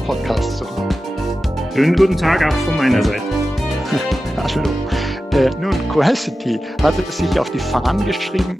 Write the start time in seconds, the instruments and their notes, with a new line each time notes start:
Already playing: tonewheel organ C3 G3 A#3 D#4
0.11 fingered electric bass F1, clean electric guitar C4 D#4 A#4, open hi-hat
0.23 fingered electric bass F#1, clean electric guitar C4 D#4 A#4, closed hi-hat
0.36 fingered electric bass G1, tonewheel organ G3 D4 F4 A#4, clean electric guitar D4 F4 A#4, kick, closed hi-hat
0.50 muted clean electric guitar stroke, snare, closed hi-hat
0.63 muted clean electric guitar stroke, open hi-hat
0.77 fingered electric bass G2, clean electric guitar D4 F4 A#4, closed hi-hat
0.90 muted clean electric guitar stroke, kick, snare, clap
1.04 clean electric guitar D4 F4 A#4, closed hi-hat
1.17 fingered electric bass G1, clean electric guitar D4 F4 A#4, open hi-hat
1.30 muted clean electric guitar stroke, closed hi-hat
1.44 fingered electric bass F1, tonewheel organ F3 C4 D#4 A4, muted clean electric guitar stroke, kick, closed hi-hat
1.57 clean electric guitar C4 D#4 A4, closed hi-hat
1.71 muted clean electric guitar stroke, open hi-hat
1.84 muted clean electric guitar stroke, closed hi-hat
1.97 muted clean electric guitar stroke, kick, snare, clap
2.11 fingered electric bass F1, muted clean electric guitar stroke, closed hi-hat
2.23 fingered electric bass F1, clean electric guitar C4 D#4 A4, open hi-hat
2.37 fingered electric bass F#1, clean electric guitar C4 D#4 A4, closed hi-hat
2.50 fingered electric bass G1, tonewheel organ G3 D4 F4 B4, string section D4 D5, clean electric guitar D4 F4 B4, kick, closed hi-hat
2.64 muted clean electric guitar stroke, closed hi-hat
2.77 muted clean electric guitar stroke, open hi-hat
2.90 fingered electric bass G2, clean electric guitar D4 F4 B4, string section D#4 D#5, closed hi-hat
3.04 string section F4 F5, muted clean electric guitar stroke, kick, snare, clap
3.18 clean electric guitar D4 F4 B4, string section G4 G5, closed hi-hat
3.30 fingered electric bass G1, string section D4 D5, clean electric guitar D4 F4 B4, open hi-hat
3.43 muted clean electric guitar stroke, closed hi-hat
3.58 fingered electric bass C2, tonewheel organ C3 A#3 D#4, string section D#4 D#5, muted clean electric guitar stroke, kick, closed hi-hat
3.71 clean electric guitar C4 D#4 A#4, string section D4 D5, closed hi-hat
3.84 string section C4 C5, muted clean electric guitar stroke, open hi-hat
3.98 muted clean electric guitar stroke, closed hi-hat
4.12 muted clean electric guitar stroke, kick, snare, clap
4.25 fingered electric bass A#1, muted clean electric guitar stroke, closed hi-hat
4.38 fingered electric bass F1, clean electric guitar C4 D#4 A#4, open hi-hat
4.52 fingered electric bass F#1, clean electric guitar C4 D#4 A#4, closed hi-hat
4.65 fingered electric bass G1, tonewheel organ D4 F4 A#4, clean electric guitar D4 F4 A#4, kick, snare, crash
4.92 fingered electric bass G1, clean electric guitar D4 F4 A#4, kick, snare
5.32 fingered electric bass G1, clean electric guitar D4 F4 A#4, kick, snare
5.71 fingered electric bass A#1, tonewheel organ A3 A#3 D4, clean electric guitar A#3 D4 A4, kick, snare, crash
6.79 fingered electric bass F1, tonewheel organ F3 D#4 G4 A4, clean electric guitar D#4 G4 A4, kick, crash
6.93 muted clean electric guitar stroke, snare, closed hi-hat
7.05 muted clean electric guitar stroke, open hi-hat
7.19 fingered electric bass F2, clean electric guitar D#4 G4 A4, closed hi-hat
7.32 muted clean electric guitar stroke, kick, snare, clap
7.45 clean electric guitar D#4 G4 A4, closed hi-hat
7.58 fingered electric bass F1, clean electric guitar D#4 G4 A4, open hi-hat
7.71 muted clean electric guitar stroke, closed hi-hat
7.85 fingered electric bass G1, muted clean electric guitar stroke, kick, closed hi-hat
7.98 clean electric guitar D#4 G4 A4, closed hi-hat
8.12 muted clean electric guitar stroke, open hi-hat
8.24 muted clean electric guitar stroke, closed hi-hat
8.39 muted clean electric guitar stroke, kick, snare, clap